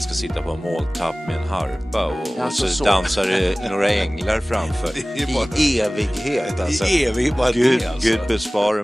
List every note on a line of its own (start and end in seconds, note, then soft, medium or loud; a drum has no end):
0.00 0.23 A#1 medium
0.00 1.58 D#3 medium
0.00 1.58 A#3 medium
0.00 1.58 F4 medium
0.00 1.58 F#4 medium
0.00 0.11 F#5 medium
0.30 0.56 D#2 loud
0.30 0.42 D#4 medium
0.30 0.43 F4 medium
0.30 0.43 F#4 medium
0.30 0.43 A#4 loud
0.30 0.44 F5 medium
0.30 kick medium
0.62 0.77 D#5 medium
0.79 0.91 D#4 medium
0.79 0.91 F4 medium
0.79 0.92 F#4 medium
0.79 0.92 A#4 medium
0.79 kick loud
0.95 1.41 F5 medium
0.95 cross-stick medium
0.95 snare loud
1.27 1.53 D#2 medium
1.27 1.40 D#4 medium
1.27 1.40 F4 medium
1.27 1.40 F#4 medium
1.27 1.41 A#4 medium
1.60 2.12 B1 loud
1.60 8.68 A#3 medium
1.60 1.73 B3 medium
1.60 4.19 B3 medium
1.60 4.18 D#4 medium
1.60 1.73 D#4 medium
1.60 1.73 F#4 medium
1.60 1.73 A#4 loud
1.60 1.74 F#5 loud
1.60 kick loud
1.60 closed hi-hat medium
1.93 closed hi-hat medium
2.09 2.22 B3 medium
2.09 2.22 D#4 medium
2.09 2.22 F#4 medium
2.09 2.22 A#4 medium
2.09 2.23 G#5 medium
2.25 snare medium
2.25 closed hi-hat medium
2.42 2.56 A#5 medium
2.58 2.84 F#1 medium
2.58 2.72 F#5 medium
2.58 cross-stick medium
2.58 snare loud
2.58 closed hi-hat medium
2.90 3.17 B1 loud
2.90 3.03 B3 medium
2.90 3.03 D#4 medium
2.90 3.04 F#4 medium
2.90 3.04 A#4 loud
2.90 3.05 D#5 medium
2.90 kick medium
2.90 closed hi-hat medium
3.23 3.38 G#5 medium
3.23 cross-stick loud
3.23 snare loud
3.23 closed hi-hat medium
3.39 3.52 B3 medium
3.39 3.52 D#4 medium
3.39 3.52 F#4 medium
3.39 3.52 A#4 medium
3.39 kick loud
3.56 4.02 F#5 medium
3.56 3.61 G#5 medium
3.56 closed hi-hat medium
3.88 4.14 C#2 medium
3.88 4.01 B3 medium
3.88 4.01 D#4 medium
3.88 4.01 F#4 medium
3.88 4.01 A#4 medium
3.88 closed hi-hat medium
4.21 4.73 D#2 loud
4.21 6.79 D#3 medium
4.21 4.34 D#4 medium
4.21 4.34 F4 medium
4.21 6.80 F4 medium
4.21 4.34 F#4 medium
4.21 6.80 F#4 loud
4.21 4.34 A#4 loud
4.21 4.35 D#5 loud
4.21 kick loud
4.21 closed hi-hat medium
4.53 closed hi-hat medium
4.70 4.83 D#4 medium
4.70 4.83 F4 medium
4.70 4.83 F#4 medium
4.70 4.83 A#4 medium
4.70 4.84 F#5 medium
4.70 kick medium
4.86 snare medium
4.86 closed hi-hat medium
5.02 5.17 D#5 medium
5.19 5.45 A#1 medium
5.19 5.33 F#5 medium
5.19 cross-stick medium
5.19 snare loud
5.19 closed hi-hat medium
5.51 5.77 D#2 loud
5.51 5.64 D#4 medium
5.51 5.64 F4 medium
5.51 5.64 F#4 medium
5.51 5.64 A#4 loud
5.51 5.65 F5 loud
5.51 kick medium
5.51 closed hi-hat medium
5.84 5.98 D#5 medium
5.84 closed hi-hat medium
6.00 6.13 D#4 medium
6.00 6.13 F4 medium
6.00 6.13 F#4 medium
6.00 6.13 A#4 medium
6.00 kick loud
6.17 6.63 F5 medium
6.17 cross-stick medium
6.17 snare loud
6.17 closed hi-hat medium
6.49 6.75 D#2 loud
6.49 6.62 D#4 medium
6.49 6.62 F4 medium
6.49 6.62 F#4 medium
6.49 6.62 A#4 medium
6.49 closed hi-hat medium
6.82 7.34 B1 loud
6.82 6.95 B3 medium
6.82 8.68 B3 medium
6.82 6.95 D#4 medium
6.82 8.68 D#4 medium
6.82 6.95 F#4 medium
6.82 6.95 A#4 loud
6.82 6.96 F#5 loud
6.82 kick loud
6.82 closed hi-hat medium
6.98 closed hi-hat medium
7.14 closed hi-hat medium
7.31 7.43 B3 medium
7.31 7.44 D#4 medium
7.31 7.44 F#4 medium
7.31 7.44 A#4 medium
7.31 7.45 G#5 medium
7.31 kick medium
7.47 closed hi-hat medium
7.64 7.78 A#5 medium
7.64 closed hi-hat medium
7.80 8.06 F#1 medium
7.80 7.94 F#5 medium
7.80 cross-stick loud
7.80 snare loud
7.80 closed hi-hat medium
8.12 8.38 B1 loud
8.12 8.25 B3 medium
8.12 8.25 D#4 medium
8.12 8.25 F#4 medium
8.12 8.25 A#4 loud
8.12 8.27 D#5 medium
8.12 closed hi-hat medium
8.29 closed hi-hat medium
8.45 8.59 F#5 medium
8.45 cross-stick loud
8.45 snare loud
8.45 closed hi-hat medium
8.61 8.68 B3 medium
8.61 8.68 D#4 medium
8.61 8.68 F#4 medium
8.61 8.68 A#4 medium
8.61 cross-stick medium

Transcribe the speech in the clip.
ska sitta på en måltapp med en harpa och, Ja, alltså och så, så. dansar det några änglar framför. Det är bara- I evighet. Alltså. I evighet, bara Gud, det alltså. Gud bespare